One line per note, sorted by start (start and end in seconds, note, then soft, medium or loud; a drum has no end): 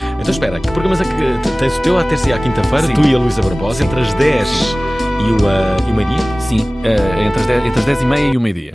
0.00 0.21 B1 medium
0.00 0.23 E3 medium
0.00 0.67 B3 medium
0.00 0.66 D4 medium
0.00 0.22 G4 medium
0.00 0.61 G4 medium
0.00 0.62 E5 medium
0.00 6.94 B5 medium
0.00 0.62 D6 medium
0.25 0.62 D1 medium
0.25 0.63 E3 medium
0.25 closed hi-hat medium
0.64 1.80 E1 loud
0.64 2.22 E3 medium
0.64 8.33 G4 medium
0.64 1.42 A4 medium
0.64 8.33 E5 medium
0.64 3.78 G5 medium
0.64 kick medium
0.64 closed hi-hat medium
1.04 1.82 B3 soft
1.04 closed hi-hat medium
1.44 2.99 E4 medium
1.44 2.26 B4 medium
1.44 snare medium
1.44 closed hi-hat medium
1.84 2.60 E1 loud
1.84 2.62 B3 medium
1.84 closed hi-hat medium
2.24 3.40 E3 medium
2.24 2.85 A4 medium
2.24 kick medium
2.24 closed hi-hat medium
2.63 3.38 G1 loud
2.63 3.78 B3 soft
2.63 kick medium
2.63 closed hi-hat medium
2.84 3.42 G4 medium
3.02 3.79 E4 medium
3.02 snare loud
3.02 closed hi-hat medium
3.42 3.79 D1 medium
3.42 3.80 E3 medium
3.42 kick medium
3.42 closed hi-hat medium
3.81 4.37 E1 loud
3.81 4.58 E3 medium
3.81 4.63 A4 medium
3.81 6.94 D6 medium
3.81 kick medium
3.81 closed hi-hat medium
4.21 4.98 B3 soft
4.21 closed hi-hat medium
4.40 4.96 E1 medium
4.60 5.37 E3 medium
4.60 5.40 B4 loud
4.60 snare loud
4.60 closed hi-hat medium
4.99 5.75 G1 medium
4.99 5.77 B3 soft
4.99 closed hi-hat medium
5.39 6.16 E3 medium
5.39 5.95 G4 medium
5.39 kick medium
5.39 closed hi-hat medium
5.79 6.59 B1 medium
5.79 6.56 B3 medium
5.79 kick medium
5.79 closed hi-hat medium
6.00 6.54 G4 medium
6.18 6.95 E3 medium
6.18 snare loud
6.18 closed hi-hat medium
6.58 6.95 D1 medium
6.58 6.96 B3 medium
6.58 closed hi-hat medium
6.97 8.13 E1 loud
6.97 8.33 E3 medium
6.97 7.74 A4 medium
6.97 8.33 G5 medium
6.97 8.33 B5 medium
6.97 kick medium
6.97 closed hi-hat medium
7.37 8.33 B3 soft
7.37 closed hi-hat medium
7.77 8.33 E4 medium
7.77 8.33 B4 medium
7.77 snare loud
7.77 closed hi-hat medium
8.17 8.33 E1 medium
8.17 8.33 G4 medium
8.17 closed hi-hat medium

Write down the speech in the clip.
Então espera, que programas é que t- tens o teu à terça e à quinta-feira, tu e a Luísa Barbosa, Sim. entre as 10 e o, ah, e o meio-dia? Sim, eh, entre, as 10, entre as 10 e meia e o meio-dia.